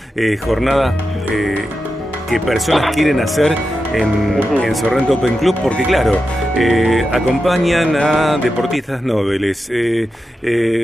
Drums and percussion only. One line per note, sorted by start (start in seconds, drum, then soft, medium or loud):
0.42 high bongo medium
0.42 high timbale medium
0.57 high bongo soft
0.71 high bongo medium
0.71 high timbale medium
0.71 claves medium
0.85 high bongo soft
0.99 high bongo medium
0.99 high timbale medium
1.28 high bongo soft
1.28 low bongo medium
1.28 high timbale medium
1.28 low timbale medium
1.28 claves medium
1.42 high bongo soft
1.56 high bongo medium
1.56 high timbale medium
1.56 claves medium
1.71 high bongo soft
1.71 high timbale medium
1.85 high bongo medium
1.85 high timbale medium
1.99 high bongo soft
2.13 high bongo medium
2.13 high timbale medium
2.13 claves medium
2.28 high timbale medium
2.42 high bongo soft
2.42 low bongo medium
2.42 low timbale medium
2.56 high bongo soft
2.56 high timbale medium
2.56 claves medium
2.70 high bongo medium
2.70 high timbale medium
2.85 high bongo soft
2.99 high bongo medium
2.99 high timbale medium
2.99 claves medium
3.14 high bongo soft
3.27 high bongo medium
3.27 high timbale medium
3.57 high bongo soft
3.57 low bongo medium
3.57 high timbale loud
3.57 low timbale medium
3.57 claves soft
3.71 high bongo soft
3.85 high bongo medium
3.85 high timbale medium
3.85 claves medium
3.99 high bongo soft
3.99 high timbale medium
4.13 high bongo medium
4.13 high timbale medium
4.28 high bongo soft
4.42 high bongo medium
4.42 high timbale medium
4.42 claves medium
4.56 high timbale medium
4.71 high bongo soft
4.71 low bongo medium
4.71 low timbale medium
4.85 high bongo soft
4.85 high timbale medium
4.85 claves soft
4.99 high bongo medium
4.99 high timbale medium
5.14 high bongo soft
5.27 high bongo medium
5.27 high timbale medium
5.27 claves medium
5.43 high bongo soft
5.56 high bongo medium
5.56 high timbale medium
5.85 high bongo soft
5.85 low bongo medium
5.85 high timbale loud
5.85 claves medium
5.99 high bongo soft
6.13 high bongo medium
6.13 high timbale medium
6.13 claves medium
6.28 high bongo soft
6.28 high timbale medium
6.42 high bongo medium
6.42 high timbale medium
6.56 high bongo soft
6.56 high timbale medium
6.70 high bongo medium
6.70 low timbale medium
6.70 claves medium
6.85 low timbale medium
6.99 high bongo soft
6.99 low bongo medium
7.13 high bongo soft
7.13 low timbale medium
7.13 claves medium
7.28 high bongo medium
7.28 high timbale medium
7.42 high bongo soft
7.56 high bongo medium
7.56 high timbale medium
7.56 claves medium
7.70 high bongo soft
7.84 high bongo medium
7.84 high timbale medium
8.13 high bongo soft
8.13 low bongo medium
8.13 high timbale medium
8.13 low timbale medium
8.13 claves soft
8.27 high bongo soft
8.42 high bongo medium
8.42 high timbale medium
8.42 claves medium
8.56 high bongo soft
8.56 high timbale medium
8.70 high bongo medium
8.70 high timbale medium